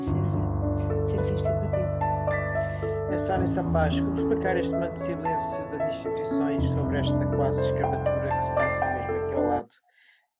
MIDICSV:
0, 0, Header, 1, 2, 480
1, 0, Start_track
1, 0, Tempo, 1127820
1, 22, Time_signature, 3, 2, 24, 8
1, 502, Tempo, 1086957
1, 1942, Tempo, 1054482
1, 2902, Tempo, 1030928
1, 4321, End_track
2, 0, Start_track
2, 0, Title_t, "Grand piano"
2, 0, Program_c, 0, 0
2, 0, Control_c, 0, 64, 127
2, 28, Note_on_c, 0, 31, 44
2, 29, Control_c, 0, 64, 0
2, 92, Control_c, 0, 64, 127
2, 142, Note_on_c, 0, 38, 34
2, 264, Note_on_c, 0, 62, 37
2, 335, Note_off_c, 0, 38, 0
2, 383, Note_on_c, 0, 69, 39
2, 455, Note_off_c, 0, 62, 0
2, 501, Note_on_c, 0, 71, 38
2, 575, Note_off_c, 0, 69, 0
2, 622, Note_on_c, 0, 76, 39
2, 695, Note_off_c, 0, 71, 0
2, 745, Note_on_c, 0, 74, 39
2, 815, Note_off_c, 0, 76, 0
2, 869, Note_on_c, 0, 81, 51
2, 936, Note_off_c, 0, 74, 0
2, 985, Note_on_c, 0, 74, 40
2, 985, Note_on_c, 0, 86, 30
2, 1000, Note_on_c, 0, 93, 31
2, 1010, Note_on_c, 0, 95, 30
2, 1058, Note_off_c, 0, 81, 0
2, 1107, Note_on_c, 0, 76, 40
2, 1176, Note_off_c, 0, 74, 0
2, 1229, Note_on_c, 0, 69, 37
2, 1298, Note_off_c, 0, 76, 0
2, 1343, Note_on_c, 0, 62, 40
2, 1420, Note_off_c, 0, 69, 0
2, 1449, Note_off_c, 0, 86, 0
2, 1451, Note_off_c, 0, 31, 0
2, 1456, Note_off_c, 0, 93, 0
2, 1461, Note_off_c, 0, 95, 0
2, 1465, Note_off_c, 0, 62, 0
2, 1465, Note_on_c, 0, 33, 42
2, 1471, Control_c, 0, 64, 0
2, 1533, Control_c, 0, 64, 127
2, 1592, Note_on_c, 0, 40, 35
2, 1711, Note_on_c, 0, 61, 38
2, 1780, Note_off_c, 0, 40, 0
2, 1825, Note_on_c, 0, 69, 36
2, 1898, Note_off_c, 0, 61, 0
2, 1945, Note_on_c, 0, 71, 40
2, 2015, Note_off_c, 0, 69, 0
2, 2072, Note_on_c, 0, 76, 38
2, 2137, Note_off_c, 0, 71, 0
2, 2199, Note_on_c, 0, 73, 40
2, 2261, Note_off_c, 0, 76, 0
2, 2311, Note_on_c, 0, 81, 53
2, 2385, Note_off_c, 0, 73, 0
2, 2435, Note_on_c, 0, 73, 41
2, 2502, Note_off_c, 0, 81, 0
2, 2560, Note_on_c, 0, 76, 44
2, 2622, Note_off_c, 0, 73, 0
2, 2677, Note_on_c, 0, 69, 37
2, 2744, Note_off_c, 0, 76, 0
2, 2792, Note_on_c, 0, 61, 42
2, 2861, Note_off_c, 0, 69, 0
2, 2884, Note_off_c, 0, 33, 0
2, 2906, Note_off_c, 0, 61, 0
2, 2907, Control_c, 0, 64, 0
2, 2915, Note_on_c, 0, 29, 46
2, 2981, Control_c, 0, 64, 127
2, 3032, Note_on_c, 0, 36, 40
2, 3143, Note_on_c, 0, 62, 40
2, 3218, Note_off_c, 0, 36, 0
2, 3263, Note_on_c, 0, 69, 40
2, 3333, Note_off_c, 0, 62, 0
2, 3381, Note_on_c, 0, 72, 44
2, 3451, Note_off_c, 0, 69, 0
2, 3501, Note_on_c, 0, 79, 45
2, 3569, Note_off_c, 0, 72, 0
2, 3605, Note_on_c, 0, 74, 45
2, 3688, Note_off_c, 0, 79, 0
2, 3720, Note_on_c, 0, 81, 57
2, 3800, Note_off_c, 0, 74, 0
2, 3841, Note_on_c, 0, 74, 50
2, 3843, Note_on_c, 0, 86, 37
2, 3854, Note_on_c, 0, 93, 36
2, 3869, Note_on_c, 0, 96, 37
2, 3918, Note_off_c, 0, 81, 0
2, 3958, Note_on_c, 0, 79, 50
2, 4040, Note_off_c, 0, 74, 0
2, 4083, Note_on_c, 0, 69, 43
2, 4161, Note_off_c, 0, 79, 0
2, 4211, Note_on_c, 0, 62, 50
2, 4287, Note_off_c, 0, 69, 0
2, 4318, Note_off_c, 0, 86, 0
2, 4321, Note_off_c, 0, 29, 0
2, 4321, Note_off_c, 0, 62, 0
2, 4321, Note_off_c, 0, 93, 0
2, 4321, Note_off_c, 0, 96, 0
2, 4321, End_track
0, 0, End_of_file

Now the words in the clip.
ser ser visto e debatido. É, Sónia Sapaz, como explicar este manto de silêncio das instituições sobre esta quase escravatura que se passa mesmo aqui ao lado?